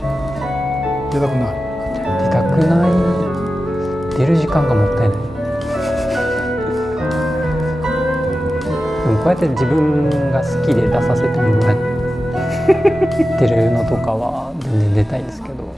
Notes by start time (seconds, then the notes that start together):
Already playing: C#2 E4 C#5 E5 C#6
0.02 C#3
0.41 C#4 B4 F#5 B5
0.83 E4 A4 A5
1.24 C#4 G#4 E5 G#5
1.67 A3
2.04 F#2 A4 C#5 A5
2.46 C#3 B4
2.83 C#4 A4 C#5 C#6
3.26 F#4 G#4
3.66 C#4 A4
4.09 A3
4.48 D2 B4 D5 D6
4.93 A2
5.35 B3 D5
5.74 F#4 C#5 E5 E6
6.15 B3 B4 F#5 F#6
6.58 A3 A4
6.97 D#2 C5 D#5 D#6
7.43 D#3 B4
7.84 C4 B4 C5 B5
8.29 F#4 B4
8.70 C4 A4 C5 C6
9.16 A3
9.56 E2 B4 B5
10.03 B2 C#5
10.48 B3 B4
10.91 E4 G#4 G#5
11.37 B3 F#4 F#5
11.86 G#3
12.33 E2 F#4 E5 F#5
12.84 B2
13.31 B3 E4 E5
13.83 E4